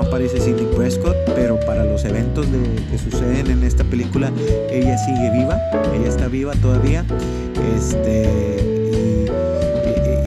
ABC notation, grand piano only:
X:1
M:3/4
L:1/8
Q:"Swing" 1/4=175
K:Emix
V:1 name="Grand piano"
z2 [F,B,EA]3 z | z [F,B,EA] z4 | [G,CFB]4- [G,CFB] z | [F,B,EA]4- [F,B,EA] z |
[E,A,DG]4- [E,A,DG] z | z3 [A,DGc]2 [G,CFB] | z3 [F,B,EA] z [F,B,EA]- | [F,B,EA]2 [F,B,EA]3 z |
[A,DAc]4- [A,DAc] z | [F,B,EA]4- [F,B,EA] z |]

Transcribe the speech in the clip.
aparece Sidney Prescott, pero para los eventos de, que suceden en esta película, ella sigue viva. Ella está viva todavía. Este, y eh, eh,